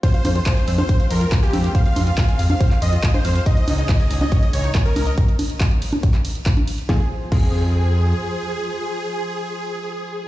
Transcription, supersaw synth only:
\new Staff \with { instrumentName = "Supersaw synth" } { \time 4/4 \key f \minor \tempo 4 = 140 c''8 r16 c''8. r16 c''8 r16 bes'8 r16 g'8 r16 | f''8 r16 f''8. r16 f''8 r16 ees''8 r16 c''8 r16 | ees''8 r16 ees''8. r16 ees''8 r16 des''8 r16 bes'8 r16 | r1 |
aes'16 r8. aes'2.~ | aes'1 | }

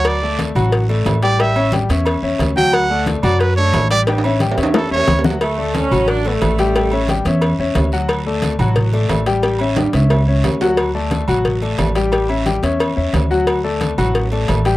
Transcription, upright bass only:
\new Staff \with { instrumentName = "Upright bass" } { \clef bass \time 4/4 \key d \major \tempo 4 = 179 d,4. a,,4. a,,4~ | a,,4. e,4 e,8 d,4~ | d,4. fis,4. a,,4~ | a,,4. e,4 e,8 d,4~ |
d,4. a,,4. a,,4~ | a,,4. e,4 e,8 d,4~ | d,4. a,,4. a,,4~ | a,,4. cis,4. d,4~ |
d,4. a,,4. a,,4~ | a,,4. e,4 e,8 d,4~ | d,4. a,,4. a,,4 | }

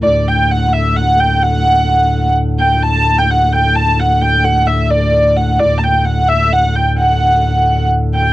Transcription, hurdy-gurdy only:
\new Staff \with { instrumentName = "Hurdy-gurdy" } { \time 6/8 \key d \major \tempo 4. = 86 d''8 g''8 fis''16. fis''32 e''8 fis''8 g''8 | fis''2 r8 g''8 | a''8. g''16 fis''8 g''8 a''8 fis''8 | g''8 fis''8 e''8 d''4 fis''8 |
d''16. a''32 g''8 fis''8 e''8 fis''8 g''8 | fis''2 r8 g''8 | }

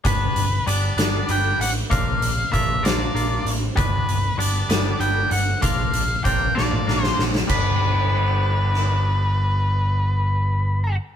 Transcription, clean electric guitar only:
\new Staff \with { instrumentName = "Clean electric guitar" } { \time 6/8 \key g \major \tempo 4. = 65 <g b d' b'>8 r8 <g b d' b'>8 <g b d' b'>8 <g b d' b'>8 r8 | <bes d' f' bes'>8 r8 <bes d' f' bes'>8 <bes d' f' bes'>8 <bes d' f' bes'>8 r8 | <g b d' b'>8 r8 <g b d' b'>8 <g b d' b'>8 <g b d' b'>8 r8 | <bes d' f' bes'>8 r8 <bes d' f' bes'>8 <bes d' f' bes'>8 <bes d' f' bes'>8 r8 |
<g b d' b'>2.~ | <g b d' b'>2. | }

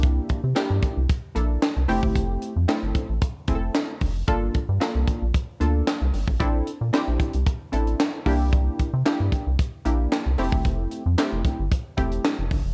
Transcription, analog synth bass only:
\new Staff \with { instrumentName = "Analog synth bass" } { \clef bass \time 4/4 \key f \major \tempo 4 = 113 c,8 r16 c16 r16 g,16 r16 c,16 r8 bes,,8 r16 c,16 f,,16 g,,16 | f,,8 r16 f,16 r16 g,,16 r16 a,,16 r8 f,,8 r8 f,,8 | g,,8 r16 g,16 r16 c,16 r16 bes,,16 r8 d,8 r16 c,16 g,,16 a,,16 | bes,,8 r16 bes,16 r16 bes,,16 r16 c,16 r8 a,,8 r8 c,8~ |
c,8 r16 c16 r16 g,16 r16 c,16 r8 bes,,8 r16 c,16 f,,16 g,,16 | f,,8 r16 f,16 r16 f,,16 r16 g,,16 r8 e,,8 r16 f,,16 g,,16 f,,16 | }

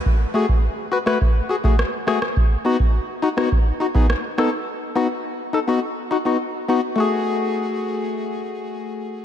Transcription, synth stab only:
\new Staff \with { instrumentName = "Synth stab" } { \time 4/4 \key fis \dorian \tempo 4 = 104 r8 <a fis' gis'>16 r8. <fis' b'>16 <a fis' b'>16 r8 <fis' gis'>16 <a fis' gis'>16 r8 <a fis' gis'>16 r16 | r8 <b dis' fis'>16 r8. <dis' fis'>16 <b dis' fis'>16 r8 <dis' fis'>16 <b dis' gis'>16 r8 <b dis' a'>16 r16 | r8 <b dis' fis'>16 r8. <dis' a'>16 <b dis' fis'>16 r8 <dis' fis'>16 <b dis' fis'>16 r8 <b dis' fis'>16 r16 | <a fis' gis'>1 | }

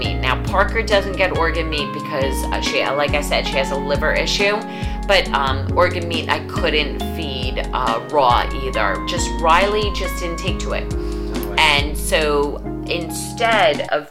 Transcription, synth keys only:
\new Staff \with { instrumentName = "Synth keys" } { \time 4/4 \key des \major \tempo 4 = 69 << { r1 | r1 | r1 | r2 r8 f''8 aes''8 bes''8 | } \\ { <c' des' ees' aes'>4~ <c' des' ees' aes'>16 r4 r16 <bes des' ees' bes'>4 <a des' ges' aes''>8~ | <a des' ges' aes''>4 r4. <a des' ges' aes'>4 <bes c' ees' ges'>8~ | <bes c' ees' ges'>4 r4. <bes c' ees' f'>4 r8 | <c aes ees' f'>4~ <c aes ees' f'>16 r4 r16 <c aes ees' f'>4 r8 | } >> }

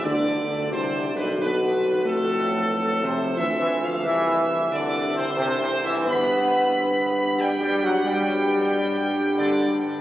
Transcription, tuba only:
\new Staff \with { instrumentName = "Tuba" } { \clef bass \time 3/4 \key g \major \tempo 4 = 90 d,4 \tuplet 3/2 { c,4 b,,8 } b,,4 | f,2 d,4 | c,2. | g,2.~ |
g,2. | }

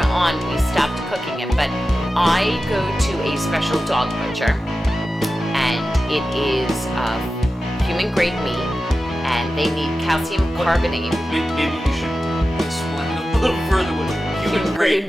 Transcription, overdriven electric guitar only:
\new Staff \with { instrumentName = "Overdriven electric guitar" } { \time 4/4 \key b \mixolydian \tempo 4 = 81 <b, dis fis b dis'>8. <fis b dis'>16 <b, dis fis b dis'>8 <dis fis b dis'>8. <fis b dis'>16 <dis fis b dis'>8 <b, dis fis b dis'>16 <fis b dis'>8 <fis b dis'>16 | <a, e a cis' e'>8. <a cis' e'>16 <a, e a cis' e'>8 <e a cis' e'>8. <a cis' e'>16 <e a cis' e'>8 <a, e a cis' e'>16 <a cis' e'>8 <a cis' e'>16 | <b, dis fis b dis'>8. <fis b dis'>16 <b, dis fis b dis'>8 <dis fis b dis'>8. <fis b dis'>16 <dis fis b dis'>8 <b, dis fis b dis'>16 <fis b dis'>8 <fis b dis'>16 | <e gis b e'>8. <gis b e'>16 <e gis b e'>8 <e gis b e'>8. <gis b e'>16 <e gis b e'>8 <e gis b e'>16 <gis b e'>8 <gis b e'>16 |
<e gis b e'>8. <gis b e'>16 <e gis b e'>8 <e gis b e'>8. <gis b e'>16 <e gis b e'>8 <e gis b e'>16 <gis b e'>8 <gis b e'>16 | }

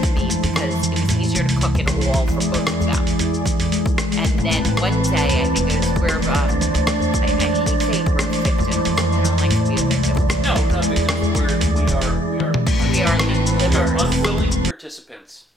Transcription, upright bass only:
\new Staff \with { instrumentName = "Upright bass" } { \clef bass \time 4/4 \key a \minor \tempo 4 = 114 r16 f,16 r16 f,4~ f,16 a,16 r16 c,4~ c,16 r16 | r16 e,16 r16 e,4 r2 r16 | r16 a,,16 r16 a,,4~ a,,16 d,16 r16 e,,4~ e,,16 r16 | r16 d,16 r16 d,4 r2 r16 |
r16 f,16 r16 f,4~ f,16 a,16 r16 c,4~ c,16 r16 | r16 e,16 r16 e,4 r16 d,8 e,,8 r4 | r16 a,,16 r16 a,,4~ a,,16 d,16 r16 e,,4~ e,,16 r16 | }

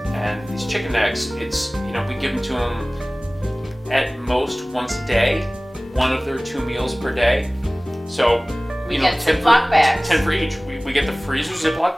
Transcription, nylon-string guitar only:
\new Staff \with { instrumentName = "Nylon-string guitar" } { \time 4/4 \key g \minor \tempo 4 = 142 << { <g c' e'>4 <g c' e'>4 <a c' fis'>8 <a c' fis'>4 <d' f' bes'>8~ | <d' f' bes'>4 <d' f' bes'>8 r8 <d' gis' c''>8 <d' gis' c''>4. | <ees' g' c''>8 r8 <ees' g' c''>4 <c' fis' ais'>8 <c' fis' ais'>4 <ais eis' a'>8~ | <ais eis' a'>4 r8 <bes f' a'>4. <bes f' a'>8 r8 |
<bes ees' g'>8 <bes ees' g'>4. <a ees' g'>8 <a ees' g'>4. | <d' a' c''>4 r8 <d' a' c''>8 <d' a' c''>4 <d' a' c''>4 | <dis' f' b'>8 <dis' f' b'>4. <dis' f' b'>2 | } \\ { a,2 d2 | g2 e2 | a2 d2 | g2 d2 |
c2 f2 | bes2 f2 | g2 g2 | } >> }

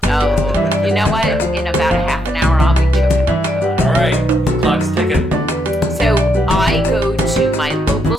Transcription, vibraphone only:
\new Staff \with { instrumentName = "Vibraphone" } { \time 4/4 \key g \major \tempo 4 = 176 b'8 d''4 e''8 d''8 fis''8 e''8 d''8 | c''2 r2 | b'8 d''4 e''8 d''8 fis''8 e''16. cis''32 d''8 | b'2 r2 |
b'8 d''4 e''8 d''8 fis''8 e''8 d''8 | c''2 r2 | }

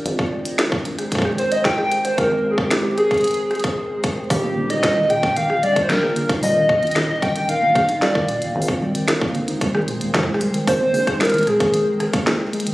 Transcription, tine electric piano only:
\new Staff \with { instrumentName = "Tine electric piano" } { \clef bass \time 4/4 \key aes \lydian \tempo 4 = 113 r1 | r1 | ees16 bes16 d16 ees'16 g16 ees16 bes,16 ees,16 ees16 r16 g16 ees16 ees16 bes16 d16 ees'16 | g16 ees16 bes,16 ees,16 ees16 r16 g16 ees16 ees16 bes16 d16 ees'16 g16 ees16 bes,16 ees,16 |
ees16 r16 g16 ees16 ees16 bes16 d16 ees'16 g16 ees16 bes,16 ees,16 ees16 r16 g16 ees16 | ees16 bes16 d16 ees'16 g16 ees16 bes,16 ees,16 ees16 r16 ees16 bes16 ees16 r16 aes16 ees16 | }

